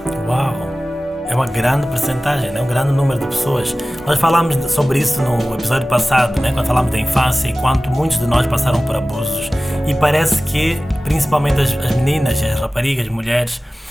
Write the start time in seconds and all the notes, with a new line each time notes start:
Already playing: G3 E4
0.05 E2 E3 D4 E4 G4 B4 D5
1.25 F#5
1.64 E5
2.03 D4 E4 G4 E5
2.43 D5
2.83 C#5
3.21 B1 B2 A3 D4 F#4 A4 B4
4.80 snare
5.00 snare
5.19 D4 F#4 A4 D5
5.39 snare
5.59 D5, snare
5.98 snare
6.18 snare
6.36 C#2 C#3 E3 G#3 C#4 E4 G#4 C#5 E5, kick, crash
6.76 closed hi-hat
7.15 C#2, snare, closed hi-hat
7.55 F#5, closed hi-hat
7.75 kick
7.95 E5, closed hi-hat
8.34 C#2 C#3 E4 G#4 E5, kick, closed hi-hat
8.73 E5, snare, closed hi-hat
9.13 D5, closed hi-hat
9.52 F#1 F#3 A3 C#4 F#4 A4 C#5, kick, closed hi-hat
9.92 closed hi-hat
10.31 F#1, snare, closed hi-hat
10.71 closed hi-hat
10.90 kick
11.10 kick, closed hi-hat
11.49 F#1 C#4 F#4 A4 C#5, kick, closed hi-hat
11.89 C#5, snare, closed hi-hat
12.29 D2, snare, closed hi-hat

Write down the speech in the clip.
Uau! É uma grande percentagem, né? um grande número de pessoas. Nós falámos sobre isso no episódio passado, né? quando falámos da infância e quanto muitos de nós passaram por abusos. E parece que, principalmente as, as meninas, as raparigas, as mulheres.